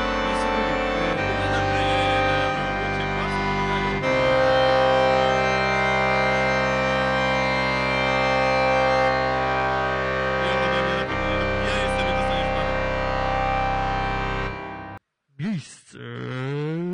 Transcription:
Already playing: F#1 F#2 A3 C4 D4 A4 F#5 A5
1.16 G1 G2 G3 C4 D#4 G4 D#5 G5
2.52 G1 G2 G3 B3 F4
3.27 B4 B5
4.01 C2 C3 G3 C4 D#4 C5 G5 C6
11.06 C1 C2 G2 G3 C4 D#4 G4

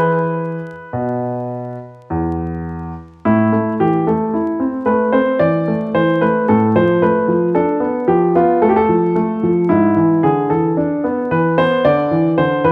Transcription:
Already playing: E3 E4 G#4 B4
0.93 B2
2.10 E2
3.25 A2 E4
3.52 A3
3.80 E3 G4
4.07 A3 A4
4.34 E4
4.60 C4
4.86 A3 B4
5.12 C4 C5
5.39 E3 D5
5.68 A3
5.95 E3 C5
6.21 A3 B4
6.48 A2 A4
6.76 F3 C5
7.02 A3 B4
7.28 F3
7.55 D4 A4
7.80 B3
8.08 F3 G4
8.35 B3 F4
8.62 A3 A4
8.69 G4
8.76 A4
8.89 F3
9.15 A3
9.43 F3
9.69 G#2 E4
9.97 E3
10.23 D3 G#4
10.50 E3 A4
10.77 D4
11.04 B3
11.31 E3 B4
11.58 B3 C5
11.85 D3 D5
12.11 E3
12.38 D3 C5
12.64 E3 B4

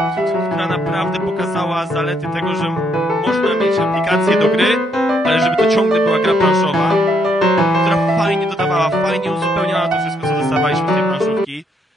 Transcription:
0.00 F#5
0.17 G3 E5
0.34 F#3
0.51 E3
0.69 D3
0.86 E3
1.03 F#3
1.20 G3
1.38 F#3
1.55 E3
1.90 D3
2.24 E3
2.42 F#3
2.59 E3
2.76 D3
2.94 E3 B4
3.10 A4
3.26 B3 B4
3.43 A3 C5
3.60 G3 D5
3.78 E3
3.94 E5
4.11 F#3
4.27 G#3 D5
4.44 A3
4.61 B3 C5
4.93 C4 B4
5.09 D5
5.25 B3 E5
5.42 F5
5.58 A3 E5
5.91 D5
6.07 C5
6.24 G3
6.40 F#3
6.74 E3
6.90 G3 D5
7.07 E5
7.25 D5
7.41 F#3 C5
7.58 E3 B4
7.74 C5
7.91 D5
8.08 E5
8.25 G3 G5
8.59 D3 F#5
8.76 E5
8.92 F#3 D5
9.08 B4
9.26 E3
9.42 C5
9.58 D5
9.74 E5
9.91 F#5
10.23 D3 G5
10.39 C3
10.56 D3 F#5
10.72 E3
10.88 F#3 D5
11.20 A3
11.37 G3

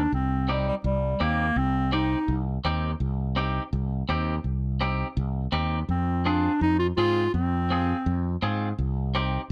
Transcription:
Already playing: D4
0.12 C2 C4
0.49 G3 C4 D#4 G4
0.68 G3
0.84 C2 G3
1.20 D#2 A#3 C4 D#4 G4
1.56 C2 C4
1.92 C4 D#4 G4
2.28 C2
2.64 D#2 C4 D#4 G4
3.00 C2
3.36 C4 D#4 G4
3.73 C2
4.09 D#2 C4 D#4 G4
4.44 C2
4.81 C4 D#4 G4
5.17 C2
5.52 D#2 C4 D#4 G4
5.89 F2 C4
6.25 C4 D4 F4 G#4
6.61 F2 D#4
6.79 F4
6.97 G#2 C4 F4 G#4
7.34 F2 C4
7.70 C4 F4 G#4
8.06 F2
8.42 G#2 C4 F4 G#4
8.78 C2
9.15 C4 D#4 G4

